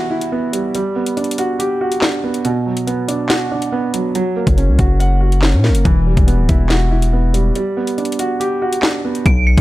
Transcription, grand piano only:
Already playing: E3 G3 B3 E4 F#4
0.10 E4
0.32 B3
0.53 G3
0.75 G3
0.96 B3
1.17 D4
1.38 F#4
1.59 G4
1.81 F#4
2.02 D4
2.24 B3
2.45 B2
2.66 F#3
2.87 B3
3.08 D4
3.29 F#4
3.51 D4
3.72 B3
3.94 F#3
4.15 F#3
4.36 A#3
4.57 C#4
4.78 F#4
5.00 F#5
5.21 F#4
5.43 C#4
5.64 A#3
5.85 E3
6.07 G3
6.27 B3
6.49 E4
6.70 F#4
6.91 E4
7.13 B3
7.34 G3
7.56 G3
7.77 B3
7.98 D4
8.19 F#4
8.40 G4
8.62 F#4
8.83 D4
9.05 B3

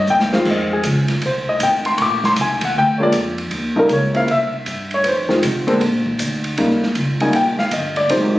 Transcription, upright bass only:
0.07 D#2
0.46 F2
0.84 C#2
1.22 C2
1.60 G#1
1.98 A#1
2.37 C2
2.75 D2
3.13 F2
3.51 D#2
3.90 C#2
4.28 C2
4.66 G2
5.04 F2
5.43 C3
5.67 muted upright bass stroke
5.81 A#2
6.19 D2
6.58 D#2
6.96 C#2
7.34 A#1
7.72 G1
8.10 G#1

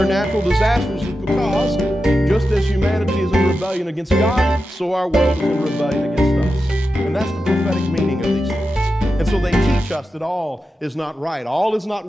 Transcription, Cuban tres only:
Already playing: D5
0.50 A4
0.76 D5
1.53 D5
2.04 A#4
2.56 G4
3.08 C5
3.33 G4 A4 C5
4.11 G4 A4 C5
4.38 A4 C5 D5
5.14 A4 C5 D5
5.66 D5
6.18 A#4
6.69 G4
7.21 C5
7.46 F4
7.72 C5
8.24 D5
8.76 A4
9.02 D5
9.27 F4
9.53 G3 D4 F4

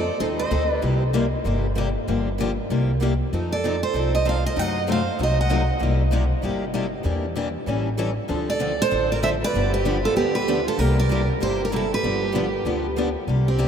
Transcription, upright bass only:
0.20 D#2
0.51 D2
0.82 C2
1.45 G1
2.08 G1
2.70 C2
3.33 F2
3.94 C2
4.57 F#2
5.19 C2
5.81 C2
6.43 G1
7.04 E2
7.67 A1
8.29 D2
8.91 A1
9.54 G1
10.16 D2
10.78 C2
11.41 G1
12.03 G1
12.65 D2
13.27 C2

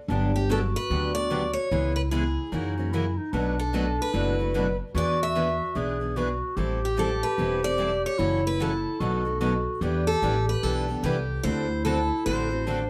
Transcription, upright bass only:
0.08 G1
0.90 D2
1.71 C#2
2.52 F#2
3.33 B1
4.14 F#1
4.94 E2
5.76 B1
6.57 A1
7.38 E1
8.19 F#1
9.00 B1
9.81 E2
10.22 A1
10.63 B1
11.03 C2
11.44 D2
12.26 A1

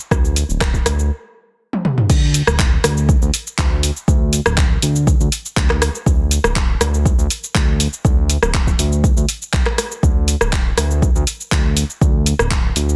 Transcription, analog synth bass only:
0.11 D2
0.49 D1
0.86 D2
2.10 D2
2.47 D1
2.84 D2
3.22 D2
3.58 D2
4.08 D2
4.46 D1
4.83 D2
5.20 D2
5.57 D2
6.06 D2
6.44 D1
6.81 D2
7.18 D2
7.55 D2
8.05 D2
8.42 D1
8.79 D2
9.17 D2
9.53 C2
10.03 D2
10.41 D1
10.78 D2
11.15 D2
11.52 D2
12.01 D2
12.39 D1
12.76 D2

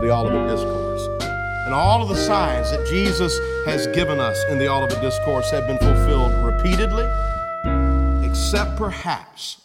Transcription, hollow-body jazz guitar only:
Already playing: D3 F3 C4 E4
0.24 G3 B3
0.32 F4 G#4
2.12 A#3 D#4
2.17 G4
3.68 A#3 D#4 G4
5.80 F3 A#3 C4
7.66 E3 A#3 C#4

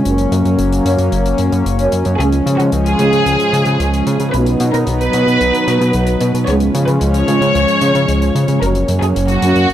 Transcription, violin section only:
2.19 G#4
2.59 F#4
2.86 G#4
4.33 B4
4.74 A#4
5.00 B4
6.48 C#5
6.88 B4
7.15 C#5
8.62 A#4
9.02 G#4
9.29 F#4

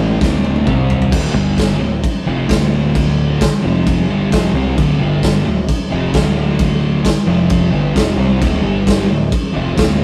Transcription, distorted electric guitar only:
Already playing: A2 E3 A3
0.20 D2 A2 D3
0.66 C3 G3 C4
1.11 D2 A2 D3
1.33 G2 D3 G3
1.80 D2 A2
2.26 F2 C3 F3
2.47 D2 A2 D3
3.41 muted distorted electric guitar stroke
3.62 F2 C3 F3
4.08 G2 D3 G3
4.31 F2 C3 F3
4.54 C3 G3 C4
4.76 D2 A2 D3
5.00 G2 D3 G3
5.45 D2 A2
5.90 F2 C3 F3
6.13 D2 A2 D3
7.05 muted distorted electric guitar stroke
7.26 F2 C3 F3
7.73 G2 D3 G3
7.94 F2 C3 F3
8.17 C3 G3 C4
8.39 D2 A2 D3
8.62 G2 D3 G3
9.07 D2 A2
9.53 F2 C3 F3
9.75 D2 A2 D3

